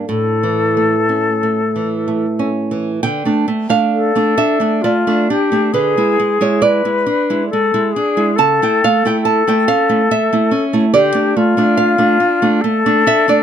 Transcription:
<<
  \new Staff \with { instrumentName = "Flute" } { \time 3/4 \key d \minor \tempo 4 = 68 a'2~ a'8 r8 | r4 a'4 f'8 g'8 | gis'4 b'4 a'8 gis'8 | a'4 a'4. r8 |
g'8 f'4. a'4 | }
  \new Staff \with { instrumentName = "Nylon-string guitar" } { \time 3/4 \key d \minor << { r2. | g''8. f''8. e''8 d''4 | b'8. cis''16 d''4. r8 | a''16 g''16 f''16 g''16 a''16 g''16 f''8 e''4 |
d''4 f''4. e''16 d''16 | } \\ { \tuplet 3/2 { a,8 e8 a8 cis'8 a8 e8 a8 cis'8 e8 } | d16 <a d'>16 a16 <a d'>8 <a d'>16 d'16 <a d'>16 a16 <a d'>16 d'16 <a d'>16 | d16 <gis e'>16 r16 <gis e'>8 <gis e'>16 d'16 <gis e'>16 gis16 <gis e'>16 d'16 <gis e'>16 | cis16 <a e'>16 a16 <a e'>8 <a e'>16 cis'16 <a e'>16 a16 <a e'>16 cis'16 <a e'>16 |
d16 <a d'>16 a16 <a d'>8 <a d'>16 d'16 <a d'>16 a16 <a d'>16 d'16 <a d'>16 | } >> }
>>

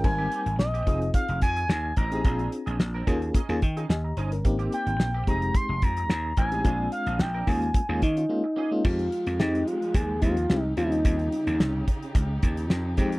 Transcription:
<<
  \new Staff \with { instrumentName = "Analog synth lead" } { \time 4/4 \key f \minor \tempo 4 = 109 aes''4 ees''4 f''8 aes''4 bes''8~ | bes''8 r2. r8 | r8 g''4 bes''8 c'''8 bes''4 aes''8~ | aes''8 f''8 g''8 aes''4 ees'4. |
f'4 ees'8 f'8 aes'8 f'4 ees'8~ | ees'4. r2 r8 | }
  \new Staff \with { instrumentName = "FM electric piano" } { \time 4/4 \key f \minor << { r1 | r2 r8 g''8 <g' ees'' aes''>16 bes''16 <ees' c''>16 <des' bes'>16~ | <des' bes'>16 r2. r8. | r1 |
r1 | r1 | } \\ { <g c' ees' bes'>4~ <g c' ees' bes'>16 r16 <c' ees' f' aes'>4. r8. <c' ees' g' aes'>16 | <c' d' aes'>4~ <c' d' aes'>16 r16 <bes des' f' aes'>8 r16 <bes des' f' aes'>16 r16 <f' aes'>16 r4 | <bes c' ees' g'>4~ <bes c' ees' g'>16 r16 <aes c' ees' g'>4. r8. <aes c' ees' g'>16 | <aes c' d' f'>4~ <aes c' d' f'>16 r16 <aes bes des' f'>8 r16 <aes bes des' f'>16 r16 <des' f'>16 <aes bes des' f'>16 r16 <des' f'>16 <aes bes des' f'>16 |
r4 <aes c' ees' g'>8. r8. <aes c' ees' g'>16 r16 <aes c' ees' g'>16 r16 <g c' des' f'>8~ | <g c' des' f'>4 r2 r8 <aes c' ees' g'>8 | } >> }
  \new Staff \with { instrumentName = "Clean electric guitar" } { \time 4/4 \key f \minor r16 <bes c' g'>16 <bes c' g'>16 r8 <bes c' g'>16 <c' ees' aes'>16 r4. r16 <c' ees' bes'>16 <c' ees' aes'>16 | <c' d' aes'>8 r16 <c' d' aes'>16 r16 <c' d' bes'>16 <des' ees' aes'>16 r16 <des' ees' aes'>16 r8 <des' ees' aes'>16 r8 <des' ees' aes'>16 r16 | r16 <bes c' g'>16 <bes c' g'>16 r8 <bes c' g'>16 <c' ees' aes'>16 r4. r16 <c' ees' bes'>16 <c' ees' aes'>16 | <c' d' aes'>8 r16 <c' d' aes'>16 r16 <c' d' bes'>16 <bes des' aes'>16 r8 <bes des' aes'>16 <bes des' aes'>16 r8. <bes des' aes'>16 r16 |
r1 | r1 | }
  \new Staff \with { instrumentName = "String section" } { \clef bass \time 4/4 \key f \minor << { r1 | r1 | r1 | r1 |
g'1~ | g'1 | } \\ { r1 | r1 | r1 | r1 |
<f aes ees'>2.~ <f aes ees'>8 des8~ | des2.~ des8 <f aes>8 | } >> }
  \new Staff \with { instrumentName = "Slap bass" } { \clef bass \time 4/4 \key f \minor aes,,8 r16 aes,,16 bes,,8 f,,8 r16 f,,16 f,8 ees,8 a,,8 | bes,,8 r16 bes,,16 bes,,8 ees,8 r16 ees,16 ees8 ees,8 g,,8 | aes,,8 r16 aes,,16 bes,,8 f,,8 r16 f,,16 f,8 ees,8 a,,8 | bes,,8 r16 bes,,16 bes,,8 ees,8 r16 ees,16 ees8 r4 |
f,8 r16 f,16 f,8 r8 ees,8 ees,8 c,8 ees,8 | ees,8 r16 ees,16 c,8 r8 des,8 ees,8 f,8 f,8 | }
  \new DrumStaff \with { instrumentName = "Drums" } \drummode { \time 4/4 <cymc bd>8 hh16 hh16 sn16 hh16 <hh bd>16 hh16 <hh bd>16 hh16 <hh bd>16 hh16 sn8 <hh bd>16 hh16 | <hh bd>16 hh16 hh16 hh16 sn8 <hh bd>16 hh16 <hh bd>16 hh16 <hh bd>16 hh16 sn8 hh16 hh16 | <hh bd>16 hh16 hh16 hh16 sn8 <hh bd>16 hh16 <hh bd>8 <hh bd>16 hh16 sn8 <hh bd>16 hh16 | <hh bd>8 hh16 hh16 sn8 <hho bd>16 hh16 <hh bd>8 <hh bd>16 hh16 r4 |
<cymc bd>16 hh16 hh16 hh16 sn16 hh16 hh16 hh16 <hh bd>8 <hh bd>16 hh16 sn8 hh16 hh16 | <hh bd>16 hh16 hh16 hh16 sn8 <hh bd>16 hh16 <hh bd>8 <hh bd>16 hh16 sn8 <hh bd>16 hh16 | }
>>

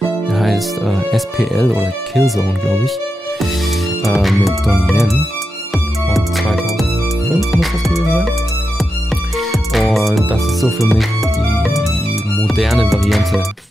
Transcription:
<<
  \new Staff \with { instrumentName = "Violin section" } { \time 4/4 \key d \minor \tempo 4 = 142 e''8 d''8 f''8 d''8 cis''4 d''8 d''8 | e''8 d''8 f''8 d''8 cis''4 d''8 d''8 | e'''8 d'''8 f'''8 d'''8 cis'''4 d'''8 d'''8 | e'''8 d'''8 f'''8 d'''8 cis'''4 d'''8 d'''8 |
e'''8 d'''8 f'''8 d'''8 cis'''4 d'''8 d'''8 | e'''8 d'''8 f'''8 d'''8 cis'''4 d'''8 d'''8 | e'''8 d'''8 f'''8 d'''8 cis'''4 d'''8 d'''8 | e'''8 d'''8 f'''8 d'''8 cis'''4 d'''8 d'''8 | }
  \new Staff \with { instrumentName = "Soft synth lead" } { \time 4/4 \key d \minor r1 | r1 | r2 r8 e''8 f''8 d''8 | r2 e''2 |
r2 r8 d''8 e''8 d''8 | r2 bes'4 r4 | r2 r8 e''8 f''8 d''8 | r2 e''2 | }
  \new Staff \with { instrumentName = "Grand piano" } { \time 4/4 \key d \minor <f a d' f'>1~ | <f a d' f'>1 | <f a d' f'>1~ | <f a d' f'>2~ <f a d' f'>8 <f a d' f'>4. |
<f bes d' f'>1~ | <f bes d' f'>1 | <f a d' f'>1~ | <f a d' f'>1 | }
  \new Staff \with { instrumentName = "808-style bass" } { \clef bass \time 4/4 \key d \minor r1 | r1 | d,8. f,16 r8. a,8. d,4 d16. d,32~ | d,16 r4 r16 d,4 f,4 r8 |
bes,,4 d16. bes,,16. bes,,8. bes,,4.~ | bes,,8. bes,,8. bes,,8 r8 bes,,8. bes,16 r8 | d,8. f,16 r8. a,8. d,4 d16. d,32~ | d,16 r4 r16 d,4 f,4 r8 | }
  \new DrumStaff \with { instrumentName = "Drums" } \drummode { \time 4/4 r4 r4 r4 r4 | r4 r4 r4 r4 | <cymc hh bd>8. hh16 r8 hh16 bd16 hc8 <hh bd>16 hh16 r8 ss16 hh16 | hh8. hh16 r8 bd8 hh8 <hh bd>16 hh16 <hc hh>8 ss16 hh16 |
<hh bd>8. hh16 r8 hh16 bd16 hc8 <hh bd>16 hh16 r8 ss16 hh16 | hh8. <hh bd>16 r8 <bd ss>8 hh8 <hh bd>16 hh32 hh32 <hc hh>32 hh16. <hho ss>16 hh16 | <hh bd>8. hh16 r8 hh16 bd16 hc8 <hh bd>16 hh16 r8 ss16 hh16 | hh8. hh16 r8 bd8 hh8 <hh bd>16 hh16 <hc hh>8 ss16 hh16 | }
>>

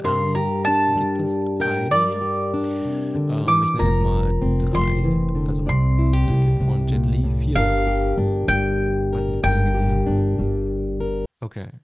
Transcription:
<<
  \new Staff \with { instrumentName = "Mandolin" } { \time 6/8 \key g \dorian \tempo 4. = 64 c'''8 bes''8 a''4. g''8 | d''2~ d''8 d'''8 | bes''4. c'''4. | c'''2 r4 |
f''4 r8 g''4. | g''2 r4 | }
  \new Staff \with { instrumentName = "Steel-string acoustic guitar" } { \time 6/8 \key g \dorian << { bes'8 g'8 d'4. bes'8 | bes'8 g'8 d'2 | bes'4 c'2 | d''8 e'16 g'16 e'2 |
<g d' g' bes'>8 g'8 d'4. bes'8 | bes'8 g'8 d'4. bes'8 | } \\ { <g, g>4. g4. | g,4. c8 d8 e8 | f4. f8 e8 d8 | c4. c8 bes,8 a,8 |
g,4. g4. | g,4. g4. | } >> }
  \new Staff \with { instrumentName = "Upright bass" } { \clef bass \time 6/8 \key g \dorian r2. | r2. | f,,4 f,,8 f,,4. | c,4 c,8 c,4. |
g,,4 g,,8 g,,4. | g,,4 g,,8 g,,4. | }
>>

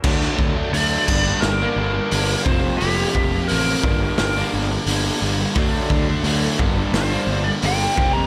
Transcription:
<<
  \new Staff \with { instrumentName = "Lead electric guitar" } { \time 4/4 \key g \minor \tempo 4 = 87 r4 d''4 bes'4. c''8 | g'4 bes'4 bes'8 r4. | r2 \tuplet 3/2 { c''4 d''8 g''4 bes''8 } | }
  \new Staff \with { instrumentName = "Distorted electric guitar" } { \clef bass \time 4/4 \key g \minor <d fis a d'>4 <d fis a d'>8 <g, d g bes d'>16 <g bes d'>8 <g bes d'>16 <d g bes d'>8 <g, d g bes d'>8 <f, c f bes c'>16 <f bes c'>16 | <f, c f bes c'>4 <f, c f bes c'>8 <g, d g bes d'>16 <g bes d'>8 <g bes d'>16 <d g bes d'>8 <g, d g bes d'>8 <d g bes d'>16 <g bes d'>16 | <d fis a d'>4 <d fis a d'>8 <g, d g bes d'>16 <g bes d'>8 <g bes d'>16 <d g bes d'>8 <g, d g bes d'>8 <f, c f bes c'>16 <f bes c'>16 | }
  \new Staff \with { instrumentName = "Distorted electric guitar" } { \clef bass \time 4/4 \key g \minor <d fis a d'>8. <fis a d'>16 <d fis a d'>8 <g, d g bes d'>8. <g bes d'>16 <d g bes d'>16 <g bes d'>16 <g, d g bes d'>8 <f, c f bes c'>8 | <f, c f bes c'>8. <f bes c'>16 <f, c f bes c'>8 <g, d g bes d'>8. <g bes d'>16 <d g bes d'>16 <g bes d'>16 <g, d g bes d'>8 <d g bes d'>8 | <d fis a d'>8. <fis a d'>16 <d fis a d'>8 <g, d g bes d'>8. <g bes d'>16 <d g bes d'>16 <g bes d'>16 <g, d g bes d'>8 <f, c f bes c'>8 | }
  \new Staff \with { instrumentName = "Overdriven electric guitar" } { \clef bass \time 4/4 \key g \minor r1 | r1 | <d a d'>4. <g, d g>2 <f, c f>8 | }
  \new Staff \with { instrumentName = "Fingered electric bass" } { \clef bass \time 4/4 \key g \minor d,8 d,8 d,8 g,,8 g,,8 g,,8 g,,8 f,,8 | f,,8 f,,8 a,,8 g,,8 g,,8 g,,8 g,,8 g,,8 | d,8 d,8 d,8 g,,8 g,,8 g,,8 g,,8 f,,8 | }
  \new DrumStaff \with { instrumentName = "Drums" } \drummode { \time 4/4 <cymc bd>16 sn16 bd8 hho8 <cymc bd>8 sn4 hho8 bd8 | hho8 bd8 hho8 bd8 <hho sn>4 hho4 | <hho bd>8 bd8 hho8 bd8 <hho sn>4 hho8 bd8 | }
>>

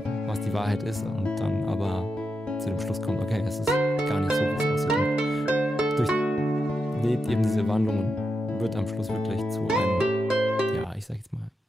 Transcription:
<<
  \new Staff \with { instrumentName = "Resonator guitar played with a steel bar" } { \time 12/8 \key a \major \tempo 4. = 66 e'4 r1 r4 | c''8 a'8 c''8 a'8 c''8 a'8 c''8 a'8 fis'2~ | fis'4 r2. c''8 g'8 c''8 g'8 | }
  \new Staff \with { instrumentName = "Steel-string acoustic guitar" } { \time 12/8 \key a \major << { <e cis'>8 cis'8 cis'4 e'4 a'8 e'8 cis'4 e'4 | fis'8 d'8 a4 d'4 fis'8 d'8 a4 d'4 | e'8 e'8 cis'4 e'4 a'8 e'8 cis'4 e'4 | } \\ { a,4. a,4. a,4. a,4. | d4. d4. d4. d4. | a,4. a,4. a,4. a,4. | } >> }
>>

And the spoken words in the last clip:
was die Wahrheit ist und dann aber zu dem Schluss kommt, okay, es ist gar nicht so, wie es aussieht und durchlebt eben diese Wandlung und wird am Schluss wirklich zu einem, ja, ich sag jetzt mal,